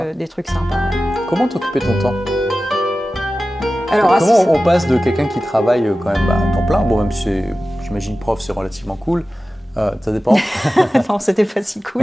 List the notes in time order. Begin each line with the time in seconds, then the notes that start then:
0.47 F1 F3 F4
0.71 G4
0.92 C4 F4 G#4
1.16 A#4
1.36 C4 F4 G#4
1.62 C5
1.80 G1 G3 B4
2.25 F4 G4 B4
2.50 C5
2.71 F4 G4 B4 D5
3.14 C2 C3 G4
3.40 G#4
3.60 A#3 C4 E4 A#4
3.88 C5
4.08 A#3 C4 E4 A#4
4.54 F2 F3 G#4
4.64 G#4
4.74 G#4
4.83 G#4
4.92 G#4
5.05 F4 G4 G#4
5.16 G#4
5.24 G#4
5.34 G#4
5.41 G#4
5.56 F4 G4 G#4
5.95 F2
6.05 C3
6.15 F1 G3 F4
6.28 G#3
6.41 C4